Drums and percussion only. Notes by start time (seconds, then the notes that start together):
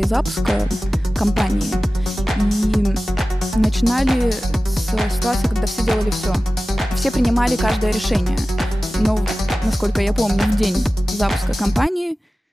0.03 kick, closed hi-hat
0.14 closed hi-hat
0.25 open hi-hat
0.37 closed hi-hat
0.48 kick, clap, closed hi-hat
0.59 closed hi-hat
0.71 open hi-hat
0.82 closed hi-hat
0.93 kick, closed hi-hat
1.05 closed hi-hat
1.16 kick, open hi-hat
1.27 closed hi-hat
1.38 kick, clap, closed hi-hat
1.50 closed hi-hat
1.61 open hi-hat
1.72 closed hi-hat
1.83 kick, closed hi-hat
1.95 closed hi-hat
2.06 open hi-hat
2.17 closed hi-hat
2.29 kick, clap, closed hi-hat
2.40 closed hi-hat
2.51 open hi-hat
2.63 closed hi-hat
2.74 kick, closed hi-hat
2.85 closed hi-hat
2.96 open hi-hat
3.08 closed hi-hat
3.19 kick, clap, closed hi-hat
3.30 closed hi-hat
3.41 open hi-hat
3.53 closed hi-hat
3.64 kick, closed hi-hat, tambourine
3.75 closed hi-hat
3.86 open hi-hat, tambourine
3.98 closed hi-hat, tambourine
4.09 kick, clap, closed hi-hat, tambourine
4.20 closed hi-hat
4.32 open hi-hat, tambourine
4.43 closed hi-hat, tambourine
4.54 kick, closed hi-hat, tambourine
4.65 closed hi-hat
4.77 kick, open hi-hat, tambourine
4.88 closed hi-hat, tambourine
4.99 kick, clap, closed hi-hat, tambourine
5.11 closed hi-hat
5.22 open hi-hat, tambourine
5.33 closed hi-hat, tambourine
5.44 kick, closed hi-hat, tambourine
5.56 closed hi-hat
5.67 open hi-hat, tambourine
5.78 closed hi-hat, tambourine
5.89 kick, clap, closed hi-hat, tambourine
6.01 closed hi-hat
6.12 open hi-hat, tambourine
6.23 closed hi-hat, tambourine
6.34 kick, closed hi-hat, tambourine
6.46 closed hi-hat
6.57 open hi-hat, tambourine
6.68 closed hi-hat, tambourine
6.80 kick, clap, closed hi-hat, tambourine
6.91 closed hi-hat
7.02 open hi-hat, tambourine
7.13 closed hi-hat, tambourine
7.25 kick, closed hi-hat, tambourine
7.36 closed hi-hat
7.47 open hi-hat, tambourine
7.59 closed hi-hat, tambourine
7.70 kick, clap, closed hi-hat, tambourine
7.81 closed hi-hat
7.92 open hi-hat, tambourine
8.04 closed hi-hat, tambourine
8.15 kick, closed hi-hat, tambourine
8.26 closed hi-hat
8.37 kick, open hi-hat, tambourine
8.49 closed hi-hat, tambourine
8.60 kick, clap, closed hi-hat, tambourine
8.71 closed hi-hat
8.83 open hi-hat, tambourine
8.94 closed hi-hat, tambourine
9.05 kick, closed hi-hat, tambourine
9.17 closed hi-hat
9.28 clap, open hi-hat, tambourine
9.39 closed hi-hat, tambourine
9.50 kick, clap, closed hi-hat, tambourine
9.62 open hi-hat
9.73 kick, open hi-hat, tambourine
9.84 closed hi-hat, tambourine
9.95 kick, closed hi-hat, tambourine
10.07 closed hi-hat
10.18 open hi-hat, tambourine
10.29 closed hi-hat, tambourine
10.40 kick, clap, closed hi-hat, tambourine
10.52 closed hi-hat
10.63 open hi-hat, tambourine
10.75 open hi-hat, tambourine
10.86 kick, closed hi-hat, tambourine
10.97 closed hi-hat
11.08 open hi-hat, tambourine
11.20 closed hi-hat, tambourine
11.31 kick, clap, closed hi-hat, tambourine
11.42 closed hi-hat
11.53 open hi-hat, tambourine
11.65 closed hi-hat, tambourine
11.76 kick, closed hi-hat, tambourine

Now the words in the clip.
и запуска компании. И начинали с ситуации, когда все делали все. Все принимали каждое решение. Но, насколько я помню, в день запуска компании,